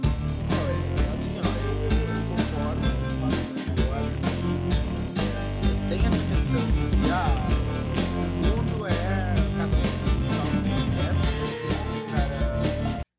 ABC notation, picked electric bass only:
X:1
M:4/4
L:1/16
Q:1/4=129
K:Dm
V:1 name="Picked electric bass" clef=bass
D,,,3 D,,, F,,,4 D,,, D,,,2 z G,,,4 | A,,,4 D,,,4 C,,4 F,,, z3 | D,,,3 D,,, F,,,4 D,,, D,,,2 z G,,,4 | G,,,3 F,,,3 D,,, C,, A,,, D,,,2 G,,, C,, F,,, D,,, F,,, |
D,,,3 D,,, F,,,4 D,,, D,,,2 z G,,,4 | G,,,3 F,,,3 D,,, C,, A,,, D,,,2 G,,, C,, F,,, D,,, F,,, | D,,,2 z2 D,,,2 z2 D,,2 z D,,,4 D,,, |]